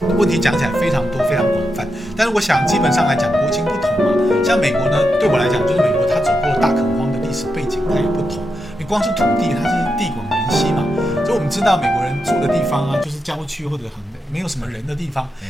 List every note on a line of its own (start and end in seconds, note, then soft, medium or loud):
0.01 2.64 F#2 medium
0.01 1.34 F3 soft
0.08 1.37 G#3 medium
0.08 0.51 A#4 medium
0.12 2.69 A#2 medium
0.53 0.71 B4 medium
0.74 1.16 C5 medium
1.19 1.37 D#5 medium
1.35 2.66 F3 soft
1.35 2.67 G#3 soft
1.40 1.65 C#5 medium
2.54 2.64 G5 loud
2.61 3.94 F2 medium
2.61 3.96 D#3 medium
2.69 3.96 G#3 medium
2.69 4.00 B3 medium
2.69 2.89 G#5 medium
2.85 3.08 F#5 medium
3.00 3.15 F5 medium
3.18 3.29 D5 medium
3.34 3.54 D#5 medium
3.50 3.74 G#4 medium
3.66 3.81 B4 medium
3.83 3.94 D#5 loud
3.97 5.27 A#2 soft
3.97 5.28 F#3 soft
3.97 5.28 G#3 soft
3.97 5.28 C#4 soft
3.97 5.28 D4 medium
3.97 4.20 D5 medium
4.16 4.39 F#4 medium
4.30 4.46 A#4 medium
4.47 4.59 C#5 medium
4.64 4.77 D5 medium
4.74 4.82 E5 medium
4.85 5.07 D5 medium
4.95 5.11 C#5 medium
5.13 5.24 D5 medium
5.23 6.55 D#2 medium
5.23 6.57 C#3 medium
5.29 6.59 F#3 soft
5.29 5.50 D#5 medium
5.33 6.61 F4 medium
5.46 5.69 B4 medium
5.61 5.76 C#5 medium
5.78 5.90 D#5 loud
5.94 6.15 C#5 medium
6.11 6.35 D#5 medium
6.26 6.41 F5 loud
6.43 6.55 F#5 loud
6.53 7.86 C3 medium
6.53 7.88 A#3 medium
6.60 7.90 C#4 medium
6.60 7.65 E5 medium
6.64 7.92 E4 medium
7.22 7.65 A#4 soft
7.45 7.79 G4 soft
7.67 8.01 F#4 medium
7.86 9.18 F2 medium
7.86 9.19 F3 medium
7.86 9.17 G#3 medium
7.91 9.20 D#3 medium
9.00 9.19 E5 medium
9.18 10.48 A#2 medium
9.18 10.50 G#3 soft
9.18 10.50 B3 medium
9.18 10.50 D4 medium
9.18 9.63 F5 loud
9.65 9.84 F#5 loud
9.86 10.29 G#5 medium
10.31 10.50 A5 loud
10.48 13.04 D#2 medium
10.48 12.24 A#2 medium
10.48 12.25 F3 medium
10.48 12.26 G3 medium
10.48 10.53 F#5 medium
10.52 13.04 D3 medium
10.52 13.04 A#3 medium
10.52 10.95 G5 medium
10.97 11.16 A#4 medium
11.17 11.60 D5 medium
11.62 11.81 F5 medium
11.83 12.25 G5 loud
12.26 13.04 A#2 soft
12.26 13.04 D#3 soft
12.26 13.04 F3 soft
12.26 13.04 G3 soft
12.26 13.04 C4 soft
12.26 12.46 F5 medium
12.49 12.91 D#5 medium
12.93 13.04 D5 medium